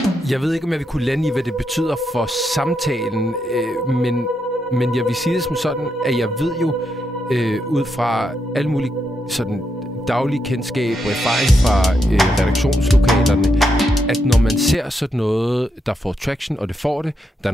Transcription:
0.04 closed hi-hat, mid tom
0.13 B3 F#4 B4 D5 F#5
5.80 A5
10.77 reverse cymbal
11.48 B1 B3 D4 F#4 D5, kick, closed hi-hat, crash, sub drop
11.67 closed hi-hat
11.84 closed hi-hat
12.02 A1, closed hi-hat
12.20 clap, closed hi-hat
12.37 B1, closed hi-hat
12.55 closed hi-hat
12.73 closed hi-hat
12.91 kick, closed hi-hat
13.09 clap, closed hi-hat, tambourine
13.26 D2, closed hi-hat
13.44 A1, closed hi-hat
13.62 clap, closed hi-hat
13.79 snare, closed hi-hat
13.88 kick
13.97 closed hi-hat
14.15 closed hi-hat
14.32 B4, kick, closed hi-hat
14.50 closed hi-hat
14.68 D2, closed hi-hat

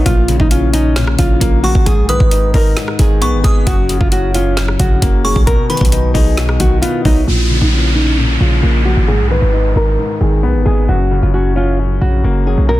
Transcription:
0.06 A#1 A#2 F4, kick, closed hi-hat
0.28 C#3, closed hi-hat
0.40 A#1 D#4, kick
0.51 C#4 F4, closed hi-hat
0.73 C#4 D#4, closed hi-hat
0.96 A#2, snare, closed hi-hat
1.07 cross-stick
1.19 A#1 C#3 F4, kick, closed hi-hat
1.40 A#1 A#3, kick, closed hi-hat
1.63 F3 F#4 C#6, open hi-hat
1.75 G#1, kick
1.86 G#2 G#4, kick, closed hi-hat
1.98 B1
2.09 D#3 B4 D#6, closed hi-hat
2.20 G#1, kick
2.31 D#4, closed hi-hat
2.54 G#1 D#4 A#4, kick, open hi-hat
2.77 G#2, snare, closed hi-hat
2.88 cross-stick
2.99 G#1 D#3 G#4, kick, closed hi-hat
3.21 B1 B3 C#6, closed hi-hat
3.33 G#1
3.44 G#1 G#3 G#4 D#6, kick, closed hi-hat
3.67 F#1 F#2 F#4, kick, closed hi-hat
3.89 C#3, closed hi-hat
4.01 F#1 F4, kick
4.12 C#4 F#4, closed hi-hat
4.34 C#4 F4, closed hi-hat
4.57 F#2, snare, closed hi-hat
4.68 cross-stick
4.80 A#1 C#3 F#4, kick, closed hi-hat
5.02 F#1 A#3, kick, closed hi-hat
5.25 F#3 G#4 C#6, open hi-hat
5.36 B1, kick
5.47 B2 A#4, kick, closed hi-hat
5.69 D#3 B4 B5, closed hi-hat
5.77 B1, kick, closed hi-hat
5.85 closed hi-hat
5.92 D#4, closed hi-hat
6.14 B1 D#4 G#4, kick, open hi-hat
6.37 B2, snare, closed hi-hat
6.49 cross-stick
6.60 B1 D#3 F#4, kick, closed hi-hat
6.82 B3 F4, closed hi-hat
7.05 B1 F#3 D#4, kick, open hi-hat
7.27 A#1 A#2 F4, downlifter
7.50 C#3
7.61 A#1 D#4
7.72 C#4 F4
7.95 C#4 D#4
8.18 A#2
8.40 A#1 C#3 F4
8.62 A#1 A#3
8.85 F3 F#4
8.97 G#1
9.08 G#2 G#4
9.19 B1
9.30 D#3 B4
9.42 G#1
9.53 D#4
9.76 G#1 D#4 A#4
9.98 G#2
10.21 G#1 D#3 G#4
10.43 B1 B3
10.55 G#1
10.65 G#1 G#3 G#4
10.89 F#1 F#2 F#4, riser
11.11 C#3
11.22 F#1 F4
11.34 C#4 F#4
11.56 C#4 F4
11.79 F#2
12.01 A#1 C#3 F#4
12.24 F#1 A#3
12.46 F#3 G#4
12.58 B1
12.69 B2 A#4

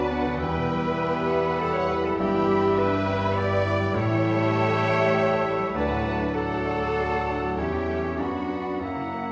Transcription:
Already playing: D2 D3 F#3 B3 D4 F#4 B4 D5 F#5 A5 B5
0.11 B3 F#5
0.26 D3
0.38 E2 G3 B3 E4 B4 E5 G5 B5
0.43 E2
0.57 B2
0.72 G3
0.88 E4
0.97 E5 G5
1.04 B4
1.19 G4
1.29 E5 F#5
1.47 B5
1.60 G4 A4 F#5
1.73 B4 C#5
1.88 E4 B4
2.04 G3 A4
2.18 G1 G2 G3 B3 G4 E5 G5 B5
2.35 E3
2.47 G3
2.62 E4
2.76 G3 D4 B4 E5 G5 B5
2.94 G4
3.06 C#4 E5
3.24 B5
3.34 B3 B4 D5 G5
3.39 G4
3.53 B4
3.67 E4
3.80 G3
3.93 A1 A2 G3 A3 E4 C#5 E5 G5 A5
4.11 E3
4.25 G3
4.40 E4
4.56 A4
4.71 G4
4.87 E5
5.04 A5
5.17 G4
5.31 A4
5.45 E4
5.59 G3
5.74 D2 F#3 A3 D4 B4 D5 F#5 A5
5.90 A2
6.04 F#3
6.20 D4
6.34 F#3 A3 A4 D5 F#5 A5
6.51 F#4
6.66 D5
6.81 A5
6.95 F#4
7.11 A4
7.30 D4
7.43 F#3
7.57 E2 G3 C#4 G4 C#5 E5 G5
7.72 E3
7.89 G3 A3
8.05 C#4
8.18 F#2 B3 D4 F#4 D5 F#5 B5
8.33 F#3
8.49 B3
8.65 F#4
8.79 F#2 A#3 C#4 E4 E5 F#5 A#5
8.85 F#5
8.96 C#3
9.14 A#3

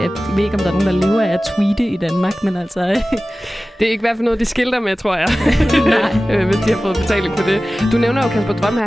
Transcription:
Already playing: G3 A#3 G4 A#4 D5
0.15 D2 D3 D4 A4
0.58 D4 G4 A4 A#4 C#5
0.79 A#4 D5
1.02 G4 A#4 C#5 E5
1.46 D5
2.09 C#5
2.31 D5
2.95 E5
3.17 D5
5.27 D2 D3 A3 D5
5.69 A3 D4 F4 A4 C#5
6.12 A1 A3
6.53 A#3 D4 F4 A4 D5
6.62 C#4 E5
6.67 A#3 D5
6.95 D2 D3 F3 A#4
7.03 F3 A4
7.09 G3 A#4
7.37 F3 D4 F4 A4
7.79 A1 D3 A3 G4
8.21 F3 D4 A4 F5
8.63 E3 D4 G4 A4

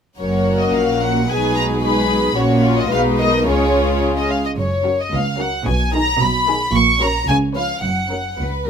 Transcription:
0.19 F#1 F#2 A#3 C#4 F#4 A#4 C#5
0.60 D#5
0.74 A#1 A#2 F5
1.03 F#5
1.28 B1 B2 G#3 D#4 G#4 B4 G#5
1.55 A#5
1.83 G#3 D#4 G#4 B4 B5
2.35 A#1 A#2 A#3 C#4 F#4 C#5
2.63 F4
2.79 D#5
2.91 B1 B2 G#3 B3 D#4 B4 F5
3.18 A#4 D#5
3.46 C#2 C#3 G#3 C#4 F4 G#4 C#5
4.17 D#5
4.30 F5
4.45 D#5
4.57 F#1 F#2 C#5
4.85 F#3 C#4 F#4 A#4
5.00 D#5
5.13 C#2 F5
5.39 F#3 C#4 F#4 A#4 F#5
5.66 B1 B2 G#5
5.94 D#3 D#4 G#4 A#5
6.20 B1 B2 B5
6.48 D#3 D#4 G#4
6.74 A#1 A#2 C#6
7.01 F#3 C#4 A#4 C#5 A#5
7.28 C#2 C#3 G#5
7.55 F3 C#4 B4 C#5 F5
7.83 F#1 F#2 F#5
8.10 F#3 C#4 A#4 C#5
8.39 C#2 B4
8.65 F#3 A#4

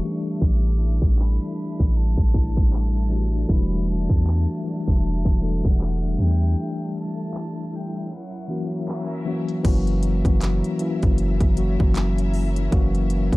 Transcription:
Already playing: D4 A4 E5 C#6
0.02 E3 G3 A3 C#4 E4 G4
0.10 D4
0.25 closed hi-hat
0.42 A1 D6, kick, closed hi-hat
0.79 closed hi-hat
1.02 A1, kick, closed hi-hat
1.18 B5, clap, closed hi-hat
1.80 A1, kick
1.98 A5
2.17 A1, kick
2.33 E3 G3 A3 D4 E4, kick, closed hi-hat
2.57 kick
2.73 A5, clap
3.09 E3 G3 A3 D4 F#4, open hi-hat
3.33 closed hi-hat
3.48 E1 E3 G3 A3 D4 E4 F#4 E5 B5, kick, closed hi-hat
3.57 F#4
3.87 A5, closed hi-hat
4.10 E2, kick, closed hi-hat
4.27 clap
4.63 E3 F#3 A3 D4 F#4 A5, closed hi-hat
4.71 G3
4.88 E1, kick
5.25 E1, kick
5.41 E3 G3 A3 D4 A4
5.65 E1 F#5, kick
5.81 clap
6.17 E2 E3 G3 A3 C#4 E4 G4 A4 G5
6.26 D4
6.57 closed hi-hat
6.98 A5
7.34 clap
7.75 G5
8.07 F#3 C#4 A#4 E5 G5
8.14 F#5
8.48 E3 F#3 A#3 C#4 F#4
8.80 closed hi-hat
8.88 clap
9.11 closed hi-hat
9.25 E3 F#3 A#3 C#4 F#4
9.48 closed hi-hat
9.63 F#1 E3 F#3 A#3 C#4 E4 F#4 A#4 E5, kick, closed hi-hat, crash
9.87 closed hi-hat
10.03 closed hi-hat
10.24 F#1 E3 F#3 A#3 C#4 F#4, kick, closed hi-hat
10.41 clap, closed hi-hat
10.64 closed hi-hat
10.79 E3 F#3 A#3 C#4 E4, closed hi-hat
11.03 F#1, kick, closed hi-hat
11.18 closed hi-hat
11.41 F#1, kick, closed hi-hat
11.56 E3 F#3 A#3 C#4 F#4, closed hi-hat
11.80 F#1, kick
11.95 clap, closed hi-hat
12.18 closed hi-hat
12.34 open hi-hat
12.56 closed hi-hat
12.71 F#1 E3 F#3 A#3 C#4 F#4, kick, closed hi-hat
12.95 closed hi-hat
13.10 closed hi-hat
13.32 F#1 E3 F#3, kick, closed hi-hat

